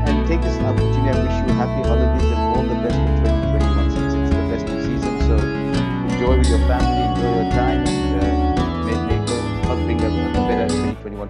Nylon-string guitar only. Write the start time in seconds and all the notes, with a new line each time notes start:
0.06 A3
0.25 A3
0.42 E4
0.59 B3
0.77 A3
0.95 E4
1.12 B3
1.30 A3
1.48 A3
1.65 A3
1.83 E4
2.01 B3
2.18 A3
2.36 E4
2.54 B3
2.72 A3
2.89 G#3
3.07 G#3
3.25 E4
3.42 C#4
3.60 G#3
3.78 E4
3.96 C#4
4.14 G#3
4.31 G#3
4.49 G#3
4.67 E4
4.84 C#4
5.02 G#3
5.20 E4
5.37 C#4
5.55 G#3
5.73 F#3
5.90 F#3
6.08 C#4
6.26 D4
6.44 F#3
6.61 C#4
6.79 D4
6.97 C#4
7.15 F#3
7.33 F#3
7.51 C#4
7.68 D4
7.86 F#3
8.03 C#4
8.21 D4
8.39 C#4
8.57 B3
8.75 B3
8.92 D4
9.10 G#4
9.28 B3
9.46 D4
9.63 G#4
9.81 D4
9.99 B3
10.17 B3
10.34 D4
10.52 G#4
10.69 B3
10.87 D4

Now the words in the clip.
and take this opportunity I wish you happy holidays and all the best for 2021 since it's the festive season so enjoy with your family enjoy your time and uh, may, may God bring a, a better 2021